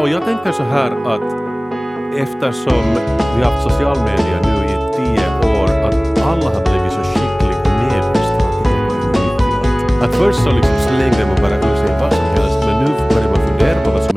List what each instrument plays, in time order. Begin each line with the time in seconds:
Already playing: grand piano F#2 C#3 C#4 F#4 G#4 A4, clean electric guitar E4
0.21 grand piano C#4 F#4 A4, clean electric guitar F#4
0.46 grand piano C#4 F#4 B4, clean electric guitar G#4
0.71 grand piano G#2 D#3 B3 F#4 G#4
0.96 grand piano B3 F#4 B4
1.21 grand piano B3 F#4 B4
1.46 grand piano B3 F#4 G#4
1.71 grand piano B3 F#4 G#4
1.96 grand piano B3 F#4 G#4
2.21 grand piano B3 F#4 G#4
2.46 grand piano B3 F#4 G#4
2.70 fingered electric bass C#2, grand piano G#2 C#4 E4 G#4, clean electric guitar E4, kick, crash
2.82 closed hi-hat
2.95 grand piano C#4 E4 B4, closed hi-hat
3.07 fingered electric bass C#2, closed hi-hat
3.19 fingered electric bass C#2, grand piano C#4 E4 G#4, clean electric guitar G#4, snare, clap
3.32 closed hi-hat
3.44 fingered electric bass C#2, grand piano C#4 E4 G#4, clean electric guitar G#4, kick, closed hi-hat
3.56 closed hi-hat
3.69 fingered electric bass C#2, grand piano C#4 E4 B4, kick, closed hi-hat
3.94 fingered electric bass C#2, grand piano C#4 E4 G#4, closed hi-hat
4.07 closed hi-hat
4.18 fingered electric bass E2, grand piano C#4 E4 G#4, clean electric guitar A4, snare, clap
4.43 fingered electric bass C#2, grand piano C#3 C#4 E4 A4, clean electric guitar A4, kick, closed hi-hat
4.56 closed hi-hat
4.68 closed hi-hat
4.81 closed hi-hat
4.93 grand piano C#4 E4 A4, closed hi-hat
5.05 fingered electric bass C#2, closed hi-hat
5.17 fingered electric bass C#2, grand piano C#4 E4 G#4, clean electric guitar F#4, snare, clap
5.42 fingered electric bass C#2, grand piano C#4 E4 A4, clean electric guitar E4, kick, closed hi-hat
5.55 closed hi-hat
5.67 fingered electric bass C#2, grand piano C#4 E4 A4, kick, closed hi-hat
5.91 fingered electric bass C#2, grand piano C#4 E4 A4, kick, closed hi-hat
6.04 closed hi-hat
6.16 fingered electric bass C#2, grand piano C#4 E4 A4, snare, clap
6.29 closed hi-hat
6.41 fingered electric bass E1, grand piano C#4 E4 A4, closed hi-hat
6.54 closed hi-hat
6.66 fingered electric bass F#1, grand piano C#3 C#4 F#4 A4, clean electric guitar F#4, kick, closed hi-hat
6.79 closed hi-hat
6.90 grand piano C#4 F#4 A4, closed hi-hat
7.02 fingered electric bass F#1, closed hi-hat
7.15 grand piano C#4 F#4 A4, clean electric guitar G#4, snare, clap
7.28 closed hi-hat
7.40 fingered electric bass F#1, grand piano C#4 F#4 A4, kick, closed hi-hat
7.52 closed hi-hat
7.65 fingered electric bass F#1, grand piano C#4 F#4 A4, clean electric guitar G#4, kick, closed hi-hat
7.78 closed hi-hat
7.90 fingered electric bass F#1, grand piano C#4 F#4 B4, closed hi-hat
8.02 closed hi-hat
8.14 fingered electric bass A1, grand piano C#4 F#4 A4, clean electric guitar A4, snare, clap
8.27 snare, closed hi-hat
8.39 fingered electric bass F#1, grand piano C#4 F#4 G#4, kick, closed hi-hat
8.52 closed hi-hat
8.64 fingered electric bass G#1, grand piano G#2 D#3 B3 F#4 G#4, clean electric guitar B4, kick, closed hi-hat
8.89 grand piano B3 F#4 G#4, closed hi-hat
9.01 fingered electric bass G#1, closed hi-hat
9.14 fingered electric bass G#1, grand piano B3 F#4 G#4, clean electric guitar C#5, snare, clap
9.38 fingered electric bass G#1, grand piano B3 F#4 B4, clean electric guitar B4, kick, closed hi-hat
9.51 closed hi-hat
9.63 fingered electric bass G#1, grand piano B3 F#4 G#4, kick, closed hi-hat
9.88 fingered electric bass G#1, grand piano B3 F#4 G#4, kick, closed hi-hat
10.01 closed hi-hat
10.13 fingered electric bass B1, grand piano B3 F#4 B4, snare, clap
10.37 fingered electric bass B1, grand piano B3 F#4 G#4, mid tom
10.50 floor tom
10.62 fingered electric bass C#2, grand piano G#2 G#3 C#4 E4 G#4, kick, crash
10.75 ride
10.86 grand piano G#3 C#4 E4 F#4, ride
11.00 fingered electric bass C#2, ride
11.12 fingered electric bass C#2, grand piano G#3 C#4 E4 F#4, snare, clap, ride
11.37 fingered electric bass C#2, grand piano G#3 C#4 E4 G#4, kick, ride
11.49 ride
11.62 fingered electric bass C#2, grand piano G#3 C#4 E4 G#4, ride
11.87 fingered electric bass C#2, grand piano G#3 C#4 E4 G#4, ride
11.99 ride
12.11 fingered electric bass E2, grand piano G#3 C#4 E4 B4, clean electric guitar A4, snare, clap, ride
12.24 snare
12.36 fingered electric bass C#2, grand piano C#3 A3 C#4 E4 A4, kick, open hi-hat, ride
12.49 ride
12.62 clean electric guitar A4, hi-hat pedal, ride
12.85 grand piano A3 C#4 E4 F#4, ride
12.98 fingered electric bass C#2, ride
13.10 fingered electric bass C#2, grand piano A3 C#4 E4 A4, snare, clap, ride
13.23 ride
13.35 fingered electric bass C#2, grand piano A3 C#4 E4 G#4, kick, ride
13.47 ride
13.60 fingered electric bass C#2, grand piano A3 C#4 E4 A4, kick, ride
13.73 ride
13.84 fingered electric bass C#2, grand piano A3 C#4 E4 A4, ride
13.97 ride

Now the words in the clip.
och jag tänker så här att eftersom vi har haft social media nu i tio år, att alla har blivit så skickliga mediestrateger nu mitt i allt. Att först så liksom slängde man bara ur sig vad som helst, men nu börjar man fundera på vad som